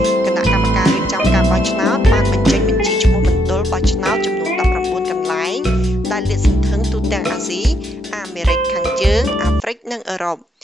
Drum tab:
HH |xxxxx-xxxxxxx-ox|xxxxxxxxxxxxxxxx|xxxxxxxxxxxxxxxx|
SD |----o-------o---|----r-------r---|----r-------r---|
BD |----------o----o|o--o---o--------|o-----o---o--o--|